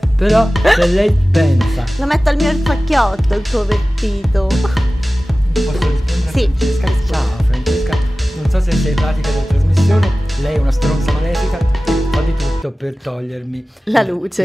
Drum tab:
HH |--o-o-o---o---o-|--o-o-o---o---o-|--o-o-o---o---o-|--o-o-o---o---o-|
SD |----r-------r---|----r----r--r---|----r-------r---|----r----r--r---|
BD |o---o---o---o---|o---o---o---o---|o---o---o---o---|o---o---o---o---|

HH |--o-o-o---o---o-|--o-o-o---o---o-|
SD |----r-------r---|----r----r--r---|
BD |o---o---o---o---|o---o---o---o---|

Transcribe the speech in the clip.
Però se lei pensa, Lo metto al mio orsacchiotto il tuo vestito. posso rispondere Sì, a Francesca? Ciao Francesca, non so se sei pratica della trasmissione, lei è una stronza malefica e fa di tutto per togliermi La luce.